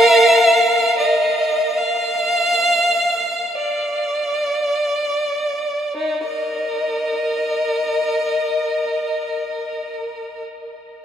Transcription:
Already playing: A#4 F5
0.99 D#5
1.77 F5
3.55 D5
5.97 D#4
6.26 A#4 D#5

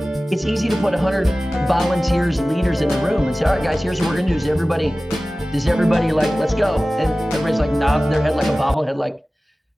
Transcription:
0.01 F4 A4, shaker
0.05 D4
0.14 D3, shaker
0.28 shaker
0.42 D2 A3 D4 F4 A4
0.56 D4 F4 A4, shaker
0.69 D3 A3 D4 F4 A4, snare, shaker
0.83 shaker
0.96 B1 A3 D4, shaker
1.00 F4 A4
1.11 shaker
1.25 C2 C3 E3 G3 C4 E4 C5, kick, shaker
1.40 shaker
1.52 C2 G3 B3 C4 E4 C5, clap
1.65 G3 C4 E4 C5, shaker
1.80 C3 E3 G3 C4 E4 C5, snare, clap, shaker
1.94 G3 C4 E4 C5, shaker
2.08 C2 G3 C4 E4 C5, kick, shaker
2.22 G3 C4 E4 C5, shaker
2.35 C3 A3, kick, shaker
2.49 shaker
2.62 C2 G3 C4 E4 C5, kick, shaker
2.76 G3 C4 E4 C5, shaker
2.90 C3 E3 G3 C4 E4 C5, snare, clap, shaker
3.04 shaker
3.18 G1 G3 A3 C4 E4 C5, kick
3.32 shaker
3.45 F1 F3 G3 C4 G4 A4, kick, shaker
3.61 shaker
3.72 F1 G3 C4 G4 A4, clap
3.86 C4 G4 A4, shaker
4.00 F3 G3 C4 G4 A4, snare, clap, shaker
4.13 C4 G4 A4, shaker
4.27 F1 G3 C4 G4 A4, kick
4.41 C4 G4 A4, snare, shaker
4.55 F2, shaker
4.71 shaker
4.82 F1 G3 C4 G4 A4
4.97 C4 G4 A4, shaker
5.11 F3 G3 C4 G4 A4, snare, clap, shaker
5.26 shaker
5.37 G1 G3 C4 G4 A4, shaker
5.54 shaker
5.65 A1 A2 E3 A3 C4 E4 A4, kick, shaker
5.82 shaker
5.93 A1 A3 B3 C4 E4 A4, clap
6.07 A3 C4 E4 A4, shaker
6.21 A2 E3 A3 C4 E4 A4, snare, clap, shaker
6.35 A3 C4 E4 A4, shaker
6.49 A1 A3 C4 E4 A4, kick
6.62 A3 C4 E4 A4, snare, shaker
6.77 A2 C4, kick, shaker
6.90 shaker
7.04 A1 A3 B3 C4 E4 A4, kick, shaker
7.18 A3 C4 E4 A4, shaker
7.31 A2 E3 A3 C4 E4 A4, snare, clap, shaker
7.46 shaker
7.58 C2 A3 C4 E4 A4, kick
7.74 shaker
7.87 D2 D3 A3 D4 F4 A4, kick, shaker
8.02 shaker
8.14 D2 A3 D4 F4 A4, clap
8.27 C4 D4 F4 A4, shaker
8.42 D3 A3 D4 F4 A4, snare, clap, shaker
8.55 D4 F4 A4, shaker
8.69 D2 A3 D4, kick, shaker

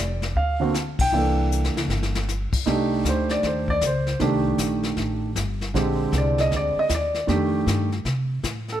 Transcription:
Already playing: F1 D5
0.22 snare
0.36 D2 F5, brush sweep, kick
0.60 D3 A#3 C4 F#4
0.74 snare, hi-hat pedal
0.99 B1 G5, kick, ride
1.12 C2 E3 A#3 D4 A4, brush sweep
1.52 hi-hat pedal
1.64 snare
1.75 C#2, snare
1.88 G1, snare
2.03 snare
2.15 snare
2.29 snare, hi-hat pedal
2.52 muted upright bass stroke, kick, crash
2.66 C2 A3 D4 D#4 G4, brush sweep, kick, snare
3.04 D2, kick, snare, hi-hat pedal
3.09 C5
3.29 D5, snare
3.43 D#2 C5, brush sweep, kick, snare
3.68 D5, kick
3.81 C#2, kick, snare, hi-hat pedal
3.87 C5
4.07 snare
4.20 C2 D#3 A3 D4 G4, brush sweep, kick, snare
4.58 A#1, kick, snare, hi-hat pedal
4.83 snare
4.97 A1, brush sweep, kick, snare
5.36 G1, kick, snare, hi-hat pedal
5.61 snare
5.74 A#1 D3 G#3 C4 G4, brush sweep, kick, snare
6.12 C2, kick, snare, hi-hat pedal
6.18 D5
6.38 D#5, snare
6.51 D2, brush sweep, kick, snare
6.56 D5
6.76 D#5, muted upright bass stroke
6.89 D#2, kick, snare, hi-hat pedal
6.95 D5
7.14 snare
7.27 F2 D#3 A3 D4 G4, brush sweep, kick, snare
7.66 G2, kick, snare, hi-hat pedal
7.92 snare
8.05 C3, brush sweep, kick, snare
8.43 A2, kick, snare, hi-hat pedal
8.68 A4, snare

